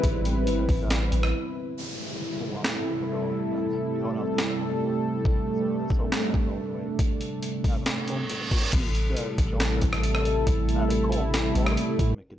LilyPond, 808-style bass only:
\new Staff \with { instrumentName = "808-style bass" } { \clef bass \time 4/4 \key a \minor \tempo 4 = 138 a,,4 g,,16 a,,16 a,,4 a,,8 r4 | r1 | r1 | r1 |
r1 | a,,4 r8 a,,4 a,,4. | a,,2~ a,,8 a,,8 r8 a,8 | }